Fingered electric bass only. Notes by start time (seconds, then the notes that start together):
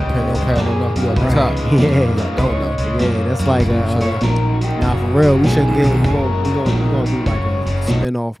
Already playing: C#2
0.35 C#2
0.56 F#2
0.96 F#2
1.16 C#2
1.78 F2
2.38 C#2
2.78 C#2
3.00 F#2
3.40 F#2
3.60 F#1
4.21 A#1
4.82 F#1
5.22 F#1
5.44 B1
5.82 B1
6.04 F#1
6.65 A#1
7.26 F#1
7.66 F#1
7.88 B1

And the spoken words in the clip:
pen, no Yeah. pad, no nothing. You at the Right. top. Yeah. Y'all don't know. yeah, that's like. Uh, nah, for real, we should get. We gonna we gonna we gonna do like a spin-off